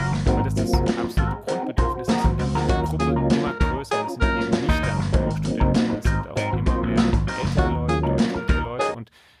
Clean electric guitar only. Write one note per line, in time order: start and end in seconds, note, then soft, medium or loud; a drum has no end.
0.00 0.11 A#3 medium
0.00 0.12 C#4 medium
0.00 0.12 F#4 medium
0.00 0.12 A#4 medium
0.13 muted clean electric guitar stroke soft
0.27 0.42 G#3 medium
0.27 0.42 C4 medium
0.27 0.43 F#4 medium
0.27 0.43 A#4 medium
0.58 muted clean electric guitar stroke soft
0.74 0.85 G#3 soft
0.74 0.84 C4 medium
0.74 0.84 F#4 medium
0.74 0.84 A#4 medium
0.87 muted clean electric guitar stroke soft
1.04 muted clean electric guitar stroke soft
1.17 1.38 G#3 medium
1.17 1.34 C4 medium
1.17 1.33 F#4 medium
1.17 1.32 A#4 medium
1.34 muted clean electric guitar stroke medium
1.47 1.63 G#3 loud
1.47 1.63 C4 medium
1.47 1.63 F#4 medium
1.47 1.62 A#4 medium
1.63 muted clean electric guitar stroke soft
1.77 1.90 G#3 medium
1.77 1.90 C4 medium
1.77 1.91 F#4 medium
1.77 1.91 C5 medium
1.95 muted clean electric guitar stroke soft
2.08 2.24 G#3 medium
2.08 2.24 C4 medium
2.08 2.25 F#4 medium
2.08 2.25 A#4 loud
2.38 muted clean electric guitar stroke soft
2.55 2.67 G#3 medium
2.55 2.67 C4 medium
2.55 2.66 F#4 medium
2.55 2.66 A#4 medium
2.69 2.85 F#3 medium
2.69 2.85 C#4 medium
2.69 2.85 D#4 loud
2.69 2.86 A#4 loud
3.00 muted clean electric guitar stroke soft
3.16 3.28 F#3 medium
3.16 3.28 C#4 medium
3.16 3.27 D#4 medium
3.16 3.27 A#4 medium
3.32 muted clean electric guitar stroke soft
3.48 muted clean electric guitar stroke soft
3.62 3.77 F#3 medium
3.62 3.77 C#4 medium
3.62 3.78 D#4 medium
3.62 3.77 A#4 medium
3.78 muted clean electric guitar stroke medium
3.92 4.07 F#3 medium
3.92 4.08 C#4 medium
3.92 4.08 D#4 medium
3.92 4.07 A#4 medium
4.08 muted clean electric guitar stroke soft
4.22 4.34 F#3 medium
4.22 4.35 C#4 medium
4.22 4.35 D#4 medium
4.22 4.35 A#4 medium
4.39 muted clean electric guitar stroke soft
4.53 muted clean electric guitar stroke soft
4.69 muted clean electric guitar stroke medium
4.82 4.98 F#3 medium
4.82 4.98 C#4 medium
4.82 4.98 D#4 medium
4.82 4.97 A#4 medium
4.98 muted clean electric guitar stroke soft
5.13 5.29 F#3 loud
5.13 5.29 C4 medium
5.13 5.29 D#4 loud
5.13 5.30 A#4 loud
5.44 muted clean electric guitar stroke soft
5.60 5.72 F#3 soft
5.60 5.72 C4 medium
5.60 5.71 D#4 medium
5.60 5.71 A#4 medium
5.75 muted clean electric guitar stroke soft
5.90 muted clean electric guitar stroke soft
6.05 6.20 F#3 medium
6.05 6.21 C4 medium
6.05 6.21 D#4 medium
6.05 6.20 A#4 medium
6.21 muted clean electric guitar stroke medium
6.36 6.51 F#3 medium
6.36 6.51 C4 medium
6.36 6.51 D#4 medium
6.36 6.51 A#4 medium
6.52 muted clean electric guitar stroke soft
6.66 6.78 F#3 medium
6.66 6.79 C4 medium
6.66 6.79 D#4 medium
6.66 6.79 C5 medium
6.82 muted clean electric guitar stroke medium
6.96 muted clean electric guitar stroke soft
7.13 muted clean electric guitar stroke soft
7.27 7.43 F#3 medium
7.27 7.43 C4 medium
7.27 7.42 D#4 medium
7.27 7.41 A#4 medium
7.43 muted clean electric guitar stroke soft
7.57 7.73 F#3 medium
7.57 7.73 C#4 medium
7.57 7.73 D#4 medium
7.57 7.74 A#4 loud
7.89 muted clean electric guitar stroke soft
8.03 8.16 F#3 medium
8.03 8.15 C#4 soft
8.03 8.15 D#4 medium
8.03 8.15 A#4 medium
8.35 muted clean electric guitar stroke medium
8.48 8.64 F#3 medium
8.48 8.65 C#4 medium
8.48 8.64 D#4 medium
8.48 8.64 A#4 loud
8.65 muted clean electric guitar stroke soft
8.79 8.95 F#3 medium
8.79 8.95 C#4 medium
8.79 8.95 D#4 medium
8.79 8.94 A#4 medium